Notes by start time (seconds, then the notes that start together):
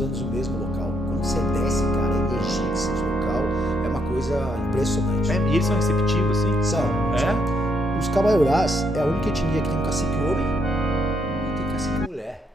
0.06 F1 F2 F3 G#3 C#4
1.18 C#4 F4 G#4
2.29 D#1 D#2 F#3 A#3 D#4 F#4 C5
3.95 A#4
4.50 G#1 G#2 G#3 C4 D#4 G#4
5.06 A#4
5.34 C#5
5.61 D#4 G#4 C5
6.72 A#1 A#2 F3 A#3 C#4 F4 A#4 C#5
8.39 F5
8.95 F#1 F#2 D#3 A#3 C#4 F#4 A#4 D#5
10.62 C5 D#5 F#5
11.18 F#1 F#2 D#3 G#3 C4
12.01 G#5